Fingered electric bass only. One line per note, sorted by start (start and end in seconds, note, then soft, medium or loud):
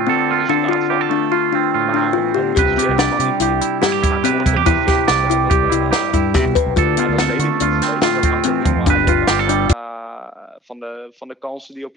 2.57 2.76 C2 loud
2.89 3.08 C2 medium
3.19 3.29 C3 medium
3.40 3.59 C2 medium
4.46 4.55 C2 medium
4.56 4.75 E2 medium
5.09 5.47 C2 medium
5.51 5.70 C2 medium
5.72 5.91 C2 medium
6.14 6.35 G2 medium
6.35 6.44 C3 medium
6.45 6.54 C2 medium
6.66 6.76 B1 medium
6.77 6.96 D2 medium
7.09 7.27 D2 medium
7.39 7.49 D3 medium
7.61 7.79 D2 medium
8.66 8.75 D2 medium
8.76 8.85 F2 medium
8.87 9.24 G1 medium
9.29 9.66 G1 medium
9.70 9.73 G1 medium